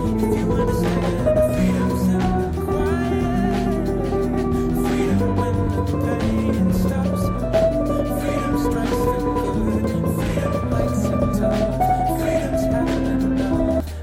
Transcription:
\new Staff \with { instrumentName = "Nylon-string guitar" } { \time 6/8 \key e \minor \tempo 4. = 53 << { r32 a'32 a'32 a'32 r32 b'32 b'32 b'32 r32 c''32 c''32 c''32 r32 dis''32 dis''32 dis''32 r32 b'32 b'32 b'32 r32 fis'32 fis'32 fis'32 | r32 g'32 g'32 g'32 r32 g'32 g'32 g'32 r32 g'32 g'32 g'32 r32 g'32 g'32 g'32 r32 g'32 g'32 g'32 r32 g'32 g'32 g'32 | \key b \phrygian r32 b'32 b'32 b'32 r32 b'32 b'32 b'32 r32 c''32 c''32 c''32 r32 c''32 c''32 c''32 r32 c''32 c''32 c''32 r32 d''32 d''32 d''32 | r32 e''32 e''32 e''32 r32 d''32 d''32 d''32 r32 d''32 d''32 d''32 r32 b'32 b'32 b'32 r32 b'32 b'32 b'32 r32 b'32 b'32 b'32 |
r32 c''32 c''32 c''32 r32 c''32 c''32 c''32 r32 d''32 d''32 d''32 r32 d''32 d''32 d''32 r32 d''32 d''32 d''32 r32 e''32 e''32 e''32 | r32 fis''32 fis''32 fis''32 r32 e''32 e''32 e''32 r32 e''32 e''32 e''32 r32 c''32 c''32 c''32 r32 c''32 c''32 c''32 r32 e''32 e''32 e''32 | } \\ { a,8 f8 f8 b,8 fis8 fis8 | e,8 b,8 g8 e8 b,8 e8 | g,8 d8 d8 a,8 fis8 fis8 | b,8 d'8 b8 d'8 b8 d'8 |
a,8 e8 e8 b,8 gis8 gis8 | c8 e'8 c'8 e'8 c'8 e'8 | } >> }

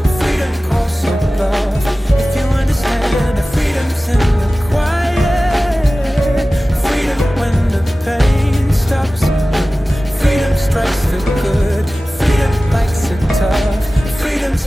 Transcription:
<<
  \new Staff \with { instrumentName = "Grand piano" } { \time 6/8 \key fis \mixolydian \tempo 4. = 59 fis'4. <gis' dis''>4. | cis''4. b'4. | gis'4. dis''4. | cis''4. b'4. |
gis'4. dis''4. | cis''4. b'4. | gis'4. dis''4. | }
  \new Staff \with { instrumentName = "String section" } { \time 6/8 \key fis \mixolydian r2. | r2. | r2. | r2. |
r2. | <fis cis' e' gis' b'>2. | <e gis dis'>2. | }
  \new Staff \with { instrumentName = "Clean electric guitar" } { \time 6/8 \key fis \mixolydian <fis fis'>8 gis8 cis'8 gis8 cis'8 fis'8 | fis,8 b8 e8 e'8 e8 e'8 | gis,8 b8 gis8 dis'8 gis8 cis'16 dis'16 | b,8 ais8 fis8 dis'8 fis8 dis'8 |
gis,8 b8 fis8 dis'8 fis8 dis'8 | fis,8 b8 e8 e'8 e8 e'8 | gis,8 b8 gis8 dis'8 gis8 dis'8 | }
  \new Staff \with { instrumentName = "Fingered electric bass" } { \clef bass \time 6/8 \key fis \mixolydian r2. | fis,,4. cis,4. | gis,,4. b,,4. | b,,4. fis,,4. |
gis,,4. dis,4. | fis,,4. cis,4. | gis,,4. b,,4. | }
  \new DrumStaff \with { instrumentName = "Drums" } \drummode { \time 6/8 <hh bd>8 hh8 <hh ss>8 <hh ss>8 hh8 <hh bd>8 | <cymc bd>8 hh8 hh8 <hh ss>8 hh8 hh8 | <hh bd>8 hh8 hh8 <hh ss>8 hh8 <hh bd>8 | <hh bd>8 hh8 hh8 <hh ss>8 hh8 hh8 |
<hh bd>8 hh8 <hh ss>8 <hh ss>8 hh8 <hh bd>8 | <hh bd>8 hh8 hh8 <hh ss>8 hh8 hh8 | <hh bd>8 hh8 hh8 <hh ss>8 hh8 <hh bd>8 | }
>>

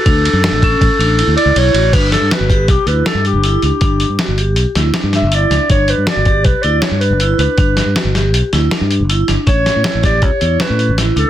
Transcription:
<<
  \new Staff \with { instrumentName = "Clarinet" } { \time 5/4 \key g \lydian \tempo 4 = 159 a'2.~ a'8 d''8 cis''4 | b'8 a'8 b'4 g'8 b'8 a'8 g'4 g'8~ | g'4. r2 e''8 d''4 | cis''8 b'8 d''4 b'8 d''8 cis''8 b'4 b'8~ |
b'4. r2. r8 | cis''4. d''8 cis''4 b'4 r8 a'8 | }
  \new Staff \with { instrumentName = "Vibraphone" } { \time 5/4 \key g \lydian d'4 d'8 cis'4 d'8 e'4 e'8 fis'8 | d'4 fis'8 g'4 e'8 d'4 e'8 d'8 | d'4 fis'8 g'4 e'8 d'4 e'8 d'8 | d'4 fis'8 g'4 e'8 d'4 e'8 d'8 |
d'4 fis'8 g'4 e'8 d'4 e'8 d'8 | cis'4 e'8 g'4 e'8 cis'4 e'8 d'8 | }
  \new Staff \with { instrumentName = "Fingered electric bass" } { \clef bass \time 5/4 \key g \lydian d,8. fis,8 a,,8. a,,16 r16 a,,8. d,16 r16 cis,16 b,,8 a,,8 | g,,8. g,16 r16 g,,8. b,,16 r16 d,8 r16 g,8 g,,8. cis,16 r16 | g,,8. g,16 r16 g,,8. b,,16 r16 d,8 r16 g,8 g,,8. cis,16 r16 | g,,8. g,16 r16 g,,8. b,,16 r16 d,8 r16 g,8 g,,8. cis,16 r16 |
g,,8. g,16 r16 g,,8. b,,16 r16 d,8 r16 g,8 g,,8. g,,16 r16 | a,,8. a,16 r16 a,,8. cis,16 r16 e,8 r16 a,8 a,,8. cis,16 r16 | }
  \new DrumStaff \with { instrumentName = "Drums" } \drummode { \time 5/4 <bd cymr>8 cymr8 <cymr sn>8 <bd cymr>8 <bd cymr>8 cymr8 cymr8 cymr8 cymr8 cymr8 | <cymc hh bd>8 <hh sn>8 <hh sn>8 <hh bd>8 <hh bd>8 hh8 <hh sn>8 hh8 hh8 hh8 | <hh bd>8 hh8 <hh sn>8 hh8 hh8 <hh sn>8 <hh sn>8 <hh sn>8 hh8 <hh sn>8 | <hh bd>8 hh8 <hh sn>8 <hh bd>8 <hh bd>8 hh8 <hh sn>8 hh8 hh8 hh8 |
<hh bd>8 <hh sn>8 <hh sn>8 <hh sn>8 hh8 <hh sn>8 <hh sn>8 hh8 hh8 <hh sn>8 | <hh bd>8 <hh sn>8 <hh sn>8 <hh bd sn>8 <hh bd>8 hh8 <hh sn>8 hh8 <hh sn>8 hh8 | }
>>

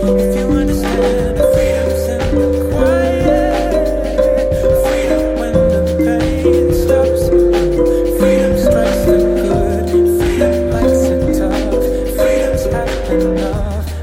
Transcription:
\new Staff \with { instrumentName = "Kalimba" } { \time 6/8 \key c \minor \tempo 4. = 44 << { b'4 b'8 c''4 b'8 | c''8 d''8 ees''8 d''8 c''8 ees''8 | c''4 b'8 c''4 b'8 | c''8 d''8 ees''8 f''4 d''8 |
c''4 b'8 c''4 b'8 | } \\ { g8 d'8 g'8 d''8 g'8 d'8 | c'8 ees'8 g'8 c''8 g'8 ees'8 | f8 ees'8 f'8 aes'8 f'8 ees'8 | g8 b8 f'8 g'8 f'8 b8 |
c'8 ees'8 g'8 ees''8 g'8 ees'8 | } >> }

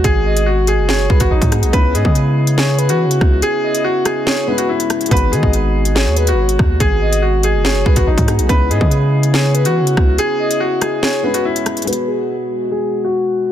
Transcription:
<<
  \new Staff \with { instrumentName = "Soft synth lead" } { \time 4/4 \key gis \minor \tempo 4 = 142 r8 dis''8 r4 cis''8 b'8 r4 | r8 dis''8 r4 cis''8 b'8 r4 | r8 dis''8 r4 cis''8 b'8 r4 | r8 dis''8 r4 cis''8 b'8 r4 |
r8 dis''8 r4 cis''8 b'8 r4 | r8 dis''8 r4 cis''8 b'8 r4 | r8 dis''8 r4 cis''8 b'8 r4 | r1 | }
  \new Staff \with { instrumentName = "Grand piano" } { \time 4/4 \key gis \minor gis'4 fis'8 gis'8 gis'8. fis'16 dis'4 | b'8 gis'4. gis'8. fis'4~ fis'16 | gis'4 fis'8 gis'8 gis'8. fis'16 e'4 | b'8 gis'4. gis'8. fis'4~ fis'16 |
gis'4 fis'8 gis'8 gis'8. fis'16 dis'4 | b'8 gis'4. gis'8. fis'4~ fis'16 | gis'4 fis'8 gis'8 gis'8. fis'16 e'4 | b'8 gis'4. gis'8. fis'4~ fis'16 | }
  \new Staff \with { instrumentName = "Felt piano" } { \time 4/4 \key gis \minor <gis b dis' fis'>2.~ <gis b dis' fis'>8 <gis b dis' gis'>8 | <gis b cis' e'>1~ | <gis b cis' e'>2~ <gis b cis' e'>8 <gis b cis' e'>4. | <gis b dis' fis'>1~ |
<gis b dis' fis'>2.~ <gis b dis' fis'>8 <gis b dis' gis'>8 | <gis b cis' e'>1~ | <gis b cis' e'>2~ <gis b cis' e'>8 <gis b cis' e'>4. | <gis b fis'>1 | }
  \new Staff \with { instrumentName = "French horn section" } { \clef bass \time 4/4 \key gis \minor <b, gis fis'>1 | <cis b e'>1~ | <cis b e'>1 | <b, gis fis'>1~ |
<b, gis fis'>1 | <cis b e'>1~ | <cis b e'>1 | <b, gis fis'>1 | }
  \new Staff \with { instrumentName = "808-style bass" } { \clef bass \time 4/4 \key gis \minor gis,,4.~ gis,,16 fis,,8. b,,16 gis,,16 gis,,16 gis,8 b,,16 | cis,8 gis,16 cis2 e16. cis16. cis,8 | r1 | gis,,8 dis16 gis,,4. dis,8~ dis,32 gis,,8~ gis,,32 dis,8 |
gis,,4.~ gis,,16 fis,,8. b,,16 gis,,16 gis,,16 gis,8 b,,16 | cis,8 gis,16 cis2 e16. cis16. cis,8 | r1 | r1 | }
  \new DrumStaff \with { instrumentName = "Drums" } \drummode { \time 4/4 <hh bd>8. hh16 r8 hh8 sn8 bd16 <hh bd>16 r16 <hh bd>16 <hh ss>16 hh16 | <hh bd>8 hh16 bd16 hh8. hh16 sn8 hh16 hh16 r16 hh16 <bd ss>8 | hh8. hh16 r8 <hh ss>8 sn8. hh16 r16 hh16 <hh ss>16 hh32 hh32 | <hh bd>32 hh16. hh16 bd16 hh8. hh16 sn8 hh16 hh16 r16 hh16 <bd ss>8 |
<hh bd>8. hh16 r8 hh8 sn8 bd16 <hh bd>16 r16 <hh bd>16 <hh ss>16 hh16 | <hh bd>8 hh16 bd16 hh8. hh16 sn8 hh16 hh16 r16 hh16 <bd ss>8 | hh8. hh16 r8 <hh ss>8 sn8. hh16 r16 hh16 <hh ss>16 hh32 hh32 | hh32 hh8. r32 r4 r4 r4 | }
>>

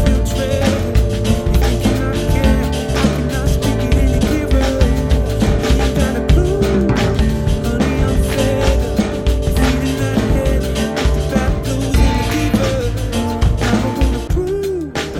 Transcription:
<<
  \new Staff \with { instrumentName = "Tonewheel organ" } { \time 4/4 \key d \phrygian \tempo 4 = 101 << { r1 | r1 | r1 | r1 |
r2. d'''16 c'''16 a''16 g''16~ | g''16 r2. r8. | } \\ { <bes f' a' d''>1 | <c' g' a' d''>1~ | <c' g' a' d''>1 | <c' g' a' d''>1~ |
<c' g' a' d''>1 | r1 | } >> }
  \new Staff \with { instrumentName = "Nylon-string guitar" } { \time 4/4 \key d \phrygian <bes, a d' f'>2 <bes, a d' f'>4. <a d' f'>8 | <d a c' g'>2 <d a c' g'>4. <a c' g'>8 | <d a c' g'>2 <d a c' g'>4. <a c' g'>8 | <d a c' g'>4 <d a c' g'>8 <a c' g'>8 <d a c' g'>2 |
<d a c' g'>4 <d a c' g'>8 <a c' g'>8 <d a c' g'>2 | <bes d' f' a'>2 <bes d' f' a'>4 <bes d' f' a'>4 | }
  \new Staff \with { instrumentName = "Fingered electric bass" } { \clef bass \time 4/4 \key d \phrygian bes,,8. f,,8. a,,8. r16 bes,,8 a,,8 g,,8 | d,8. c,16 d,8 c,8 a,,8 c,4 r8 | d,8. a,,8. c,8. r16 d,8 c,8 bes,,8 | d,8. c,16 d,8 c,8 a,,8 c,4 r8 |
d,8. a,,8. c,8. r16 d,8 c,8 bes,,8 | bes,,8. a,,16 bes,,8 a,,8 f,,8 a,,4 r8 | }
  \new DrumStaff \with { instrumentName = "Drums" } \drummode { \time 4/4 <hh bd>8 hh16 hh16 <hh sn>8 <hh bd>16 hh16 hh8 <hh bd>16 hh16 <hh sn>8 hh16 hh16 | <hh bd>8 hh16 hh16 <hh sn>16 hh16 hh16 hh16 hh8 <hh bd>16 hh16 <hh sn>8 <hho bd>16 hh16 | <hh bd>16 hh16 <hh bd>16 hh16 <hh sn>16 sn16 <hh bd>16 hh16 hh8 <hh bd>16 hh16 sn16 tommh16 toml16 tomfh16 | <hh bd>16 hh16 hh16 hh16 sn16 sn16 hh16 hh16 hh8 <hh bd>16 hh16 sn16 hh16 <hh bd>16 hh16 |
<hh bd>8 hh16 hh16 sn16 hh16 <hh bd>16 hh16 hh8 <hh bd>16 hh16 sn8 hh16 hh16 | <cymc bd>8 hh16 hh16 sn16 hh16 hh16 hh16 hh8 <hh bd>16 hh16 sn16 hh16 <hh bd>16 hh16 | }
>>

